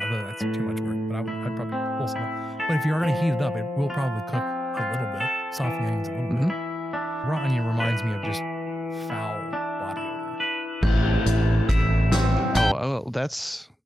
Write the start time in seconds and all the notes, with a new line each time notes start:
Already playing: D4 E4 B4
0.41 A2
1.28 E4
1.72 C4
2.16 E4
2.60 A4
3.03 F3
3.90 F4
4.33 C4
4.77 F4
5.20 A4
5.64 E3
6.50 E4
6.93 D4
7.37 E4
7.80 B4
8.23 E3
9.10 E4
9.53 D4
9.97 E4
10.40 B4
10.83 A1 A2 E3 A3 C4 G4 G6, kick, crash
11.26 A1, closed hi-hat
11.69 A1 E4 E6, kick, closed hi-hat
12.11 C4 E6, snare, closed hi-hat
12.55 A1 E4 G5 G6, closed hi-hat